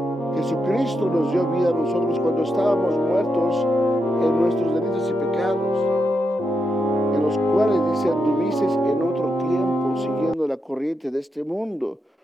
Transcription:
Already playing: C#3 C#4 F4 A#4
0.16 A#3 F4 C5
0.56 G#3
0.95 A#3 D#4
1.32 C4 C#4
1.69 A#2 A#3 F4 G4
2.07 C4
2.46 C#4 G4 A#4
2.85 D#4
3.24 C#4 F4 C5
3.62 C4
4.01 A#3 E4 G4
4.41 E4
4.81 G3 G4 A#4
5.21 G4
5.60 C5
6.40 G#2 G#3 C4 F4
6.82 C#4
7.22 C4 G#4
7.65 F4
8.07 A#2 D#4 G4
8.17 G#4
8.24 G4
8.33 G#4
8.43 G4
8.50 C#4 G#4
8.59 G4
8.98 C3 C4 F4
9.94 G#3

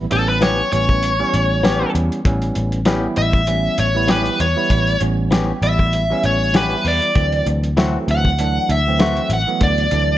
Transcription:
0.10 A1 E3 G3 B3 C#4 A4, closed hi-hat
0.29 B4
0.41 E3 B3 C#4 G4 C#5, snare, closed hi-hat
0.72 A1 E3 G3 B3 C#4 C#5, closed hi-hat
0.89 kick
1.03 closed hi-hat
1.19 E3 G3 B3 C#4
1.34 A1, closed hi-hat
1.64 E3 B3 C#4 G4, snare, closed hi-hat
1.81 E3 G3 B3 C#4
1.95 E2, closed hi-hat
2.12 closed hi-hat
2.25 A1 E3 G3 B3 C#4, kick, closed hi-hat
2.42 closed hi-hat
2.55 A1, closed hi-hat
2.72 closed hi-hat
2.85 E3 G3 B3 C#4 E4 G4, snare, closed hi-hat
3.16 A1 E5, closed hi-hat
3.33 kick
3.47 E3 G3 B3 C#4, closed hi-hat
3.78 A1 C#5, closed hi-hat
3.95 E3 G3 B3 E4
4.08 E3 B3 C#4 G4 B4, snare, closed hi-hat
4.26 closed hi-hat
4.40 E2 C#5, closed hi-hat
4.56 E3 G3 B3 E4
4.70 A1, kick, closed hi-hat
4.87 closed hi-hat
5.00 A1 E3 G3 B3 C#4, closed hi-hat
5.31 E3 B3 C#4 G4, snare, closed hi-hat
5.62 A1 E3 G3 B3 E4 E5, closed hi-hat
5.79 kick
5.93 closed hi-hat
6.10 E3 G3 B3 C#4
6.23 A1 C#5, closed hi-hat
6.54 E3 B3 C#4 G4 B4, snare, closed hi-hat
6.71 E3 G3 B3 E4
6.85 E2 D5, open hi-hat
7.02 closed hi-hat
7.14 D2 E3 F#3 A3 C4, kick, closed hi-hat
7.32 closed hi-hat
7.46 D2, closed hi-hat
7.64 closed hi-hat
7.77 E3 F#3 A3 C4 F#4, snare, closed hi-hat
8.08 D2 F#5, closed hi-hat
8.25 kick
8.39 E3 F#3 A3 D4, closed hi-hat
8.69 D2 E5, closed hi-hat
8.87 E3 F#3 A3 C4
8.99 E3 A3 C4 F#4, snare, closed hi-hat
9.17 closed hi-hat
9.30 A1 F#5, closed hi-hat
9.47 E3 F#3 A3 B3
9.61 D2 D5, kick, closed hi-hat
9.78 closed hi-hat
9.91 D2 E3 F#3 A3 D4, closed hi-hat

